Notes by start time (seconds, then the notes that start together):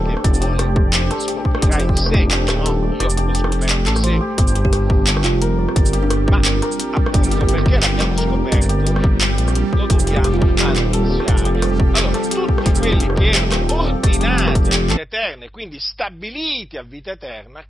Already playing: D#1 A3 D4 G4 A4 C5 G5
0.07 D5
0.17 cross-stick
0.24 F1 D5, kick, closed hi-hat
0.34 shaker
0.41 G4, closed hi-hat
0.58 G4, cross-stick, closed hi-hat
0.76 D5, kick
0.93 G4, clap, closed hi-hat
1.11 A4, cross-stick, closed hi-hat
1.20 shaker
1.28 G4, closed hi-hat
1.45 D5, kick
1.55 cross-stick
1.62 F1 G4, kick, closed hi-hat
1.72 shaker
1.79 G4, closed hi-hat
1.89 kick
1.97 G4, closed hi-hat
2.06 cross-stick
2.14 G4, kick
2.31 G5, clap, closed hi-hat
2.48 D#1 G5, cross-stick, clap, closed hi-hat
2.65 A4, closed hi-hat
2.83 D5
3.00 F1 D5, cross-stick, closed hi-hat
3.10 shaker
3.17 G4, closed hi-hat
3.34 G4, closed hi-hat
3.44 cross-stick
3.52 D5, closed hi-hat
3.62 shaker
3.69 G4, clap, closed hi-hat
3.86 A1 A4, clap, closed hi-hat
3.96 cross-stick, shaker
4.03 C5, closed hi-hat
4.21 G4
4.38 G1 G3 C4 G4, kick, closed hi-hat
4.48 shaker
4.55 G4, closed hi-hat
4.65 F4 G4, kick
4.72 G4, cross-stick, closed hi-hat
4.78 A#4
4.90 G4, kick
5.07 G5, clap, closed hi-hat
5.17 cross-stick
5.24 F1 F4 G5, clap, closed hi-hat
5.41 A#4, closed hi-hat
5.58 D5
5.69 cross-stick
5.76 G1 D5, kick, closed hi-hat
5.86 shaker
5.93 G4, closed hi-hat
6.03 D4
6.10 G4, cross-stick, closed hi-hat
6.28 D5, kick
6.45 G4, clap, closed hi-hat
6.62 A#4, cross-stick, closed hi-hat
6.72 shaker
6.79 G4, closed hi-hat
6.97 D5, kick
7.06 cross-stick
7.14 G1 G4, kick, closed hi-hat
7.24 shaker
7.31 G4, closed hi-hat
7.41 kick
7.49 G4, closed hi-hat
7.58 cross-stick
7.66 G4, kick
7.83 G5, clap, closed hi-hat
8.00 F1 G5, cross-stick, clap, closed hi-hat
8.18 A#4, closed hi-hat
8.35 D5
8.52 G1 D5, kick, cross-stick, closed hi-hat
8.62 shaker
8.69 G4, closed hi-hat
8.86 G4, closed hi-hat
8.96 cross-stick
9.04 D5, kick
9.21 G4, clap, closed hi-hat
9.38 A#1 G4, closed hi-hat
9.48 A#1, cross-stick, shaker
9.55 D5, closed hi-hat
9.73 G4, kick
9.90 F1 G4, kick, closed hi-hat
9.99 shaker
10.07 G4, closed hi-hat
10.16 G4, kick
10.24 G4 A4, cross-stick, closed hi-hat
10.34 F4
10.41 G4, kick
10.59 G5, clap, closed hi-hat
10.68 cross-stick
10.76 D#1 G5, clap, closed hi-hat
10.93 A4, closed hi-hat
11.10 D5
11.20 cross-stick
11.28 F1 D5, kick, closed hi-hat
11.37 shaker
11.45 G4, closed hi-hat
11.55 A4
11.62 G4, cross-stick, closed hi-hat
11.79 D5, kick
11.97 G4, clap, closed hi-hat
12.14 A4, cross-stick, closed hi-hat
12.24 shaker
12.31 G4, closed hi-hat
12.48 D5, kick
12.58 cross-stick
12.66 F1 G4, kick, closed hi-hat
12.75 shaker
12.83 G4, closed hi-hat
12.93 kick
13.00 G4, closed hi-hat
13.10 cross-stick
13.17 G4, kick
13.34 G5, clap, closed hi-hat
13.51 D#1 G5, cross-stick, clap, closed hi-hat
13.69 A4, closed hi-hat
13.86 D5
14.03 F1 D5, kick, cross-stick, closed hi-hat
14.13 shaker
14.20 G4, closed hi-hat
14.38 G4, closed hi-hat
14.48 cross-stick
14.55 D5, kick, closed hi-hat
14.65 shaker
14.72 G4, clap, closed hi-hat
14.90 A1 A4, clap, closed hi-hat